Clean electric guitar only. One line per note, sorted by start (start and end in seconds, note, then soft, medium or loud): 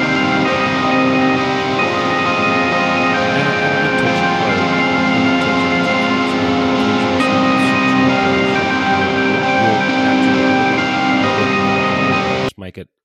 0.00 0.07 F5 loud
0.08 0.16 F5 medium
0.16 0.23 F5 medium
0.24 0.32 F5 medium
0.32 0.40 F5 medium
0.40 0.45 F5 medium
0.45 0.52 D#5 medium
0.53 0.60 D#5 medium
0.60 0.68 D#5 medium
0.68 0.76 D#5 medium
0.76 0.82 D#5 medium
0.82 0.90 D#5 medium
0.91 0.98 D#5 medium
0.98 1.06 D#5 medium
1.06 1.13 D#5 medium
1.14 1.21 D#5 medium
1.21 1.29 D#5 medium
1.29 1.36 D#5 medium
1.36 1.44 D#5 medium
1.79 1.86 D#5 medium
1.86 1.94 D#5 medium
1.94 2.01 D#5 medium
2.02 2.10 D#5 medium
2.10 2.18 D#5 medium
2.19 2.26 D#5 medium
2.26 2.33 D#5 medium
2.33 2.41 D#5 medium
2.42 2.49 D#5 medium
2.50 2.57 D#5 medium
2.57 2.65 D#5 medium
2.65 2.72 D#5 medium
2.73 2.80 D#5 medium
2.80 2.88 D#5 medium
2.89 2.96 D#5 medium
2.97 3.03 D#5 medium
3.03 3.11 D#5 medium
3.14 3.21 G5 loud
3.21 3.29 G5 medium
3.29 3.37 G5 medium
3.39 3.45 G5 medium
3.45 3.53 G5 medium
3.53 3.61 G5 medium
3.62 3.68 G5 loud
3.69 3.77 G5 medium
3.77 3.84 G5 loud
3.85 3.92 G5 medium
3.93 4.00 G5 medium
4.00 4.06 G5 medium
4.07 4.14 G5 medium
4.15 4.22 G5 medium
4.23 4.31 G5 medium
4.31 4.38 G5 medium
4.39 4.46 G5 medium
4.47 4.57 F5 medium
4.47 4.49 G5 medium
4.57 4.64 F5 medium
4.64 4.72 F5 medium
4.72 4.79 F5 medium
4.79 4.87 F5 medium
4.88 4.94 F5 medium
4.94 5.02 F5 medium
5.03 5.11 F5 medium
5.11 5.17 F5 medium
5.18 5.25 F5 medium
5.26 5.32 F5 medium
5.33 5.40 F5 medium
5.41 5.48 F5 medium
5.49 5.57 F5 medium
5.57 5.64 F5 medium
5.64 5.72 F5 medium
5.72 5.79 F5 medium
5.79 5.87 F5 medium
5.87 5.94 F5 medium
5.94 6.02 F5 medium
6.04 6.10 F5 medium
6.19 6.26 F5 medium
7.20 7.28 D#5 medium
7.29 7.35 D#5 medium
7.35 7.43 D#5 medium
7.43 7.51 D#5 medium
7.52 7.59 D#5 medium
7.59 7.66 D#5 medium
7.67 7.74 D#5 medium
7.75 7.82 D#5 medium
7.83 7.89 D#5 medium
7.90 7.98 D#5 medium
7.98 8.06 D#5 medium
8.09 8.17 F5 medium
8.17 8.24 F5 medium
8.25 8.32 F5 medium
8.33 8.40 F5 medium
8.40 8.48 F5 medium
8.48 8.55 F5 medium
8.56 8.63 G5 loud
8.63 8.70 G5 medium
8.70 8.78 G5 medium
8.80 8.86 G5 medium
8.87 8.94 G5 medium
8.95 9.01 G5 medium
9.01 9.09 G5 loud
9.10 9.17 G5 medium
9.18 9.25 G5 medium
9.25 9.33 G5 medium
9.34 9.41 G5 loud
9.42 9.48 G5 medium
9.48 9.55 G5 medium
9.56 9.63 G5 medium
9.65 9.71 G5 medium
9.71 9.79 G5 medium
9.80 9.88 G5 medium
9.89 9.97 G5 loud
9.97 10.04 G5 medium
10.05 10.12 G5 loud
10.12 10.20 G5 medium
10.20 10.27 G5 loud
10.27 10.34 G5 medium
10.35 10.42 G5 medium
10.43 10.49 G5 medium
10.49 10.57 G5 loud
10.59 10.65 G5 medium
10.66 10.73 G5 medium
10.74 10.77 G5 medium
10.78 10.85 F5 medium
10.85 10.93 F5 medium
10.94 11.01 F5 medium
11.01 11.09 F5 medium
11.09 11.17 F5 medium
11.17 11.23 F5 medium
11.24 11.31 D#5 medium
11.31 11.38 D#5 medium
11.38 11.45 D#5 medium
11.46 11.53 D#5 medium
11.53 11.60 D#5 medium
11.61 11.68 D#5 medium
11.69 11.76 D#5 medium
11.76 11.83 D#5 medium
11.84 11.91 D#5 medium
11.92 11.98 D#5 medium
11.98 12.05 D#5 medium
12.06 12.12 D#5 medium
12.12 12.20 D#5 medium